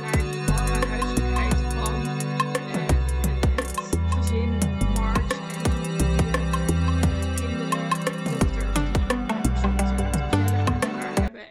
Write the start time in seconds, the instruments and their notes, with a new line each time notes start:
Already playing: ambient pad D3 G3 B3 F#4 B4
0.08 closed hi-hat
0.13 kick, closed hi-hat
0.20 closed hi-hat
0.33 closed hi-hat
0.48 fm bass G1, closed hi-hat, high tom
0.58 closed hi-hat
0.67 closed hi-hat
0.75 closed hi-hat
0.82 cross-stick, closed hi-hat, high woodblock
1.02 closed hi-hat, high woodblock
1.17 fm bass B1, closed hi-hat
1.36 closed hi-hat, high woodblock
1.38 high woodblock
1.40 high woodblock
1.45 high woodblock
1.47 high woodblock
1.51 kick, closed hi-hat, high tom
1.71 closed hi-hat
1.86 closed hi-hat
2.05 closed hi-hat
2.20 closed hi-hat
2.40 closed hi-hat, high woodblock
2.55 cross-stick, closed hi-hat
2.74 closed hi-hat, high tom
2.89 fm bass C2, ambient pad E3, kick, closed hi-hat
3.09 closed hi-hat
3.24 closed hi-hat, high tom
3.43 kick, closed hi-hat
3.58 cross-stick, closed hi-hat
3.62 closed hi-hat
3.65 closed hi-hat
3.68 closed hi-hat
3.70 closed hi-hat
3.74 closed hi-hat
3.78 closed hi-hat, high woodblock
3.93 fm bass E2, ambient pad C4, closed hi-hat
4.12 closed hi-hat, high woodblock
4.25 ambient pad G4, closed hi-hat
4.62 ambient pad C5, closed hi-hat, high tom
4.81 fm bass G1, closed hi-hat
4.96 closed hi-hat
5.15 kick, closed hi-hat, high tom, high woodblock
5.31 cross-stick, closed hi-hat
5.50 closed hi-hat
5.54 closed hi-hat
5.60 closed hi-hat
5.65 kick, closed hi-hat
5.72 closed hi-hat
5.77 closed hi-hat
5.84 closed hi-hat
6.00 fm bass C2, closed hi-hat, high tom
6.19 kick, closed hi-hat
6.34 cross-stick, closed hi-hat, high woodblock
6.53 closed hi-hat, high woodblock
6.69 fm bass E2, closed hi-hat
6.88 high woodblock
7.03 kick, closed hi-hat, high tom
7.22 closed hi-hat
7.38 closed hi-hat
7.72 closed hi-hat, high woodblock
7.91 closed hi-hat, high woodblock
7.95 closed hi-hat
8.02 closed hi-hat
8.07 cross-stick, closed hi-hat
8.13 closed hi-hat
8.18 closed hi-hat
8.26 closed hi-hat, high tom
8.28 closed hi-hat
8.30 closed hi-hat
8.32 closed hi-hat
8.35 closed hi-hat
8.37 closed hi-hat
8.39 fm bass G1, synth arpeggio sound G2, ambient pad D3, synth texture F#5, kick, closed hi-hat
8.41 closed hi-hat
8.61 closed hi-hat
8.76 synth arpeggio sound D4, closed hi-hat, high tom
8.95 kick, closed hi-hat
9.10 synth arpeggio sound B3, cross-stick, closed hi-hat
9.15 ambient pad B3
9.29 synth arpeggio sound A3, closed hi-hat, high woodblock
9.45 fm bass B1, closed hi-hat
9.64 synth arpeggio sound G3, high woodblock
9.79 synth arpeggio sound G3, ambient pad F#4, closed hi-hat
9.98 synth arpeggio sound G2, closed hi-hat
10.14 closed hi-hat, high tom
10.33 fm bass G2, synth arpeggio sound D4, ambient pad B4, closed hi-hat
10.48 closed hi-hat
10.67 synth arpeggio sound B3, kick, closed hi-hat, high tom, high woodblock
10.82 synth arpeggio sound A3, cross-stick, closed hi-hat
11.02 closed hi-hat
11.17 synth arpeggio sound G3, kick, closed hi-hat